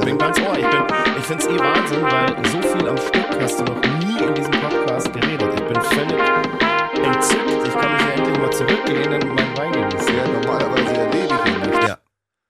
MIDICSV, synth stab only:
0, 0, Header, 1, 2, 480
1, 0, Start_track
1, 0, Tempo, 346821
1, 33, Time_signature, 4, 2, 24, 8
1, 16423, End_track
2, 0, Start_track
2, 0, Title_t, "Synth stab"
2, 0, Program_c, 0, 62
2, 0, Control_c, 0, 64, 127
2, 0, Note_on_c, 0, 62, 77
2, 16, Note_on_c, 0, 63, 73
2, 38, Note_on_c, 0, 65, 72
2, 53, Control_c, 0, 64, 0
2, 60, Note_on_c, 0, 67, 73
2, 81, Note_on_c, 0, 70, 87
2, 284, Control_c, 0, 64, 127
2, 697, Note_off_c, 0, 62, 0
2, 714, Note_on_c, 0, 62, 96
2, 718, Note_off_c, 0, 63, 0
2, 728, Note_off_c, 0, 65, 0
2, 735, Note_on_c, 0, 63, 89
2, 739, Note_off_c, 0, 67, 0
2, 750, Note_off_c, 0, 70, 0
2, 755, Note_on_c, 0, 65, 86
2, 778, Note_on_c, 0, 67, 87
2, 797, Note_on_c, 0, 70, 106
2, 1892, Note_off_c, 0, 62, 0
2, 1908, Note_on_c, 0, 62, 97
2, 1913, Note_off_c, 0, 63, 0
2, 1927, Note_off_c, 0, 65, 0
2, 1930, Note_on_c, 0, 63, 90
2, 1938, Note_off_c, 0, 67, 0
2, 1948, Note_off_c, 0, 70, 0
2, 1951, Note_on_c, 0, 65, 89
2, 1972, Note_on_c, 0, 67, 90
2, 1993, Note_on_c, 0, 70, 104
2, 2612, Note_off_c, 0, 62, 0
2, 2629, Note_on_c, 0, 62, 93
2, 2634, Note_off_c, 0, 63, 0
2, 2645, Note_off_c, 0, 65, 0
2, 2649, Note_on_c, 0, 63, 83
2, 2655, Note_off_c, 0, 67, 0
2, 2666, Note_off_c, 0, 70, 0
2, 2671, Note_on_c, 0, 65, 86
2, 2691, Note_on_c, 0, 67, 87
2, 2713, Note_on_c, 0, 70, 102
2, 3589, Note_off_c, 0, 62, 0
2, 3599, Note_off_c, 0, 63, 0
2, 3610, Note_off_c, 0, 65, 0
2, 3612, Note_on_c, 0, 62, 103
2, 3620, Note_off_c, 0, 67, 0
2, 3623, Note_on_c, 0, 63, 93
2, 3630, Note_off_c, 0, 70, 0
2, 3633, Note_on_c, 0, 65, 94
2, 3644, Note_on_c, 0, 67, 95
2, 3654, Note_on_c, 0, 72, 108
2, 3814, Note_off_c, 0, 62, 0
2, 3831, Note_on_c, 0, 62, 80
2, 3835, Note_off_c, 0, 63, 0
2, 3846, Note_off_c, 0, 65, 0
2, 3852, Note_off_c, 0, 67, 0
2, 3852, Note_on_c, 0, 63, 74
2, 3857, Note_off_c, 0, 72, 0
2, 3873, Note_on_c, 0, 65, 72
2, 3895, Note_on_c, 0, 67, 72
2, 3915, Note_on_c, 0, 70, 87
2, 4532, Note_off_c, 0, 62, 0
2, 4549, Note_on_c, 0, 62, 98
2, 4556, Note_off_c, 0, 63, 0
2, 4566, Note_off_c, 0, 65, 0
2, 4571, Note_on_c, 0, 63, 89
2, 4577, Note_off_c, 0, 67, 0
2, 4587, Note_off_c, 0, 70, 0
2, 4592, Note_on_c, 0, 65, 88
2, 4613, Note_on_c, 0, 67, 89
2, 4634, Note_on_c, 0, 70, 107
2, 5736, Note_off_c, 0, 62, 0
2, 5752, Note_on_c, 0, 62, 96
2, 5755, Note_off_c, 0, 63, 0
2, 5765, Note_off_c, 0, 65, 0
2, 5773, Note_on_c, 0, 63, 89
2, 5776, Note_off_c, 0, 67, 0
2, 5787, Note_off_c, 0, 70, 0
2, 5795, Note_on_c, 0, 65, 88
2, 5816, Note_on_c, 0, 67, 88
2, 5838, Note_on_c, 0, 70, 107
2, 6454, Note_off_c, 0, 62, 0
2, 6470, Note_on_c, 0, 62, 95
2, 6476, Note_off_c, 0, 63, 0
2, 6487, Note_off_c, 0, 65, 0
2, 6493, Note_on_c, 0, 63, 87
2, 6497, Note_off_c, 0, 67, 0
2, 6508, Note_off_c, 0, 70, 0
2, 6514, Note_on_c, 0, 65, 84
2, 6536, Note_on_c, 0, 67, 89
2, 6556, Note_on_c, 0, 70, 103
2, 7429, Note_off_c, 0, 62, 0
2, 7441, Note_off_c, 0, 63, 0
2, 7451, Note_off_c, 0, 65, 0
2, 7451, Note_on_c, 0, 60, 103
2, 7454, Note_off_c, 0, 67, 0
2, 7462, Note_on_c, 0, 63, 95
2, 7471, Note_on_c, 0, 67, 89
2, 7472, Note_off_c, 0, 70, 0
2, 7483, Note_on_c, 0, 68, 95
2, 7494, Control_c, 0, 64, 0
2, 7494, Note_on_c, 0, 72, 112
2, 7653, Note_off_c, 0, 60, 0
2, 7670, Note_on_c, 0, 60, 77
2, 7673, Note_off_c, 0, 63, 0
2, 7685, Note_off_c, 0, 67, 0
2, 7690, Note_on_c, 0, 63, 73
2, 7691, Note_off_c, 0, 68, 0
2, 7697, Note_off_c, 0, 72, 0
2, 7712, Note_on_c, 0, 67, 71
2, 7713, Control_c, 0, 64, 127
2, 7733, Note_on_c, 0, 68, 71
2, 7755, Note_on_c, 0, 70, 85
2, 8378, Note_off_c, 0, 60, 0
2, 8395, Note_off_c, 0, 63, 0
2, 8395, Note_on_c, 0, 60, 96
2, 8406, Note_off_c, 0, 67, 0
2, 8415, Note_on_c, 0, 63, 89
2, 8416, Note_off_c, 0, 68, 0
2, 8427, Note_off_c, 0, 70, 0
2, 8435, Note_on_c, 0, 67, 88
2, 8457, Note_on_c, 0, 68, 87
2, 8478, Note_on_c, 0, 70, 108
2, 9573, Note_off_c, 0, 60, 0
2, 9589, Note_on_c, 0, 60, 100
2, 9594, Note_off_c, 0, 63, 0
2, 9607, Note_off_c, 0, 67, 0
2, 9610, Note_on_c, 0, 63, 91
2, 9618, Note_off_c, 0, 68, 0
2, 9629, Note_off_c, 0, 70, 0
2, 9631, Note_on_c, 0, 67, 89
2, 9653, Note_on_c, 0, 68, 87
2, 9674, Note_on_c, 0, 70, 106
2, 10294, Note_off_c, 0, 60, 0
2, 10310, Note_on_c, 0, 60, 95
2, 10315, Note_off_c, 0, 63, 0
2, 10325, Note_off_c, 0, 67, 0
2, 10332, Note_on_c, 0, 63, 85
2, 10336, Note_off_c, 0, 68, 0
2, 10347, Note_off_c, 0, 70, 0
2, 10354, Note_on_c, 0, 67, 87
2, 10374, Note_on_c, 0, 68, 85
2, 10395, Note_on_c, 0, 70, 107
2, 11269, Note_off_c, 0, 60, 0
2, 11280, Note_off_c, 0, 63, 0
2, 11291, Note_off_c, 0, 67, 0
2, 11291, Note_on_c, 0, 60, 101
2, 11301, Note_off_c, 0, 68, 0
2, 11302, Note_on_c, 0, 63, 94
2, 11312, Note_off_c, 0, 70, 0
2, 11312, Note_on_c, 0, 67, 93
2, 11323, Note_on_c, 0, 68, 91
2, 11333, Note_on_c, 0, 72, 112
2, 11496, Note_off_c, 0, 60, 0
2, 11513, Note_on_c, 0, 60, 76
2, 11517, Note_off_c, 0, 63, 0
2, 11525, Note_off_c, 0, 67, 0
2, 11531, Note_off_c, 0, 68, 0
2, 11533, Note_on_c, 0, 63, 73
2, 11536, Note_off_c, 0, 72, 0
2, 11554, Note_on_c, 0, 67, 72
2, 11575, Note_on_c, 0, 68, 71
2, 11595, Note_on_c, 0, 70, 89
2, 12213, Note_off_c, 0, 60, 0
2, 12230, Note_on_c, 0, 60, 97
2, 12236, Note_off_c, 0, 63, 0
2, 12247, Note_off_c, 0, 67, 0
2, 12251, Note_on_c, 0, 63, 88
2, 12257, Note_off_c, 0, 68, 0
2, 12267, Note_off_c, 0, 70, 0
2, 12272, Note_on_c, 0, 67, 91
2, 12292, Note_on_c, 0, 68, 88
2, 12314, Note_on_c, 0, 70, 104
2, 13414, Note_off_c, 0, 60, 0
2, 13431, Note_on_c, 0, 60, 97
2, 13435, Note_off_c, 0, 63, 0
2, 13445, Note_off_c, 0, 67, 0
2, 13453, Note_on_c, 0, 63, 89
2, 13456, Note_off_c, 0, 68, 0
2, 13466, Note_off_c, 0, 70, 0
2, 13473, Note_on_c, 0, 67, 90
2, 13495, Note_on_c, 0, 68, 89
2, 13516, Note_on_c, 0, 70, 104
2, 14145, Note_off_c, 0, 60, 0
2, 14156, Note_off_c, 0, 63, 0
2, 14166, Note_off_c, 0, 67, 0
2, 14172, Note_on_c, 0, 60, 98
2, 14177, Note_off_c, 0, 68, 0
2, 14181, Note_on_c, 0, 63, 85
2, 14188, Note_off_c, 0, 70, 0
2, 14193, Note_on_c, 0, 67, 88
2, 14202, Note_on_c, 0, 68, 90
2, 14214, Note_on_c, 0, 70, 106
2, 14636, Note_off_c, 0, 60, 0
2, 14645, Note_off_c, 0, 63, 0
2, 14650, Note_off_c, 0, 67, 0
2, 14653, Note_on_c, 0, 60, 83
2, 14655, Note_off_c, 0, 68, 0
2, 14661, Note_off_c, 0, 70, 0
2, 14662, Note_on_c, 0, 63, 78
2, 14673, Note_on_c, 0, 67, 76
2, 14684, Note_on_c, 0, 68, 74
2, 14694, Note_on_c, 0, 70, 93
2, 14999, Note_off_c, 0, 60, 0
2, 15004, Note_off_c, 0, 63, 0
2, 15009, Note_off_c, 0, 67, 0
2, 15015, Note_off_c, 0, 68, 0
2, 15017, Note_on_c, 0, 60, 99
2, 15020, Note_off_c, 0, 70, 0
2, 15028, Note_on_c, 0, 63, 94
2, 15039, Note_on_c, 0, 67, 93
2, 15050, Note_on_c, 0, 68, 91
2, 15060, Note_on_c, 0, 75, 111
2, 15350, Note_on_c, 0, 62, 82
2, 15355, Note_off_c, 0, 60, 0
2, 15355, Note_off_c, 0, 63, 0
2, 15366, Note_off_c, 0, 67, 0
2, 15371, Note_off_c, 0, 68, 0
2, 15372, Note_on_c, 0, 63, 72
2, 15376, Note_off_c, 0, 75, 0
2, 15392, Note_on_c, 0, 65, 70
2, 15412, Control_c, 0, 64, 0
2, 15415, Note_on_c, 0, 67, 71
2, 15436, Note_on_c, 0, 70, 87
2, 15651, Control_c, 0, 64, 127
2, 16055, Note_off_c, 0, 62, 0
2, 16072, Note_on_c, 0, 62, 96
2, 16075, Note_off_c, 0, 63, 0
2, 16086, Note_off_c, 0, 65, 0
2, 16093, Note_on_c, 0, 63, 88
2, 16097, Note_off_c, 0, 67, 0
2, 16108, Note_off_c, 0, 70, 0
2, 16115, Note_on_c, 0, 65, 85
2, 16136, Note_on_c, 0, 67, 88
2, 16157, Note_on_c, 0, 70, 107
2, 16423, Note_off_c, 0, 62, 0
2, 16423, Note_off_c, 0, 63, 0
2, 16423, Note_off_c, 0, 65, 0
2, 16423, Note_off_c, 0, 67, 0
2, 16423, Note_off_c, 0, 70, 0
2, 16423, End_track
0, 0, End_of_file